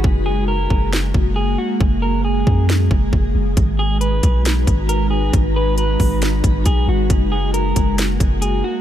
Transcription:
<<
  \new Staff \with { instrumentName = "Clean electric guitar" } { \time 4/4 \key fis \mixolydian \tempo 4 = 136 r8 gis'8 ais'4 r4 gis'8 fis'8 | r8 ais'8 gis'4 r2 | r8 gis'8 b'4 r4 ais'8 gis'8 | r8 b'8 b'4 r4 gis'8 fis'8 |
r8 gis'8 ais'4 r4 gis'8 fis'8 | }
  \new Staff \with { instrumentName = "Ambient pad" } { \time 4/4 \key fis \mixolydian << { ais1~ | ais1 | <dis' b' ais''>1~ | <dis' b' ais''>1 |
ais1 | } \\ { <gis fis'>1 | gis'1 | fis'1~ | fis'1~ |
fis'1 | } >> }
  \new Staff \with { instrumentName = "808-style bass" } { \clef bass \time 4/4 \key fis \mixolydian fis,,4. fis,,4 fis,,4 r8 | fis,,4. fis,4 fis,,8 fis,,8 fis,,8 | gis,,4. b,,4 gis,,4. | gis,,4. gis,,4 gis,,8 b,,8 gis,,8 |
fis,,4. fis,,4 fis,,4 r8 | }
  \new DrumStaff \with { instrumentName = "Drums" } \drummode { \time 4/4 bd4 r8 bd8 sn8 bd8 r4 | bd4 r8 bd8 sn8 bd8 bd4 | <hh bd>4 hh8 <hh bd>8 <hh sn>8 <hh bd>8 hh4 | <hh bd>4 hh8 <hho bd>8 <hh sn>8 <hh bd>8 <hh bd>4 |
<hh bd>4 hh8 <hh bd>8 <hh sn>8 <hh bd>8 hh4 | }
>>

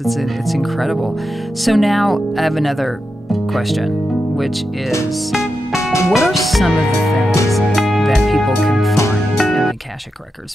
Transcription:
<<
  \new Staff \with { instrumentName = "Analog synth pad" } { \time 4/4 \key gis \minor \tempo 4 = 74 r1 | r1 | <gis' fis'' gis''>1 | }
  \new Staff \with { instrumentName = "Clean electric guitar" } { \time 4/4 \key gis \minor r1 | r2 r8 gis'8 fis'8 b'8 | ais'4. gis'2 fis'8 | }
  \new Staff \with { instrumentName = "Felt piano" } { \time 4/4 \key gis \minor r1 | r2. gis''16 fis''16 dis''8 | r1 | }
  \new Staff \with { instrumentName = "Felt piano" } { \clef bass \time 4/4 \key gis \minor ais,8 e8 gis4 cis'8 gis4. | gis,8 dis8 b4 dis'8 b4. | gis8 dis'8 gis8 dis'8 gis8 dis'8 gis8 dis'8 | }
  \new Staff \with { instrumentName = "Steel-string acoustic guitar" } { \time 4/4 \key gis \minor r1 | r1 | <gis, dis fis b dis' gis'>4 <fis b dis' gis'>4 <fis b dis' gis'>4 <fis b dis' gis'>4 | }
  \new Staff \with { instrumentName = "Cello section" } { \clef bass \time 4/4 \key gis \minor r1 | r1 | gis,2~ gis,8 gis,4 e,8 | }
  \new DrumStaff \with { instrumentName = "Drums" } \drummode { \time 4/4 r4 r4 r4 r4 | r4 r4 sn8 sn8 sn16 sn16 sn16 sn16 | <cymc bd>8 hh8 <hh sn>8 hh8 <hh bd sn>8 hh8 <hh sn>8 hh8 | }
>>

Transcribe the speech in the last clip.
It's it's incredible. So now I have another question, which is, what are some of the things that people can find in the Akashic records?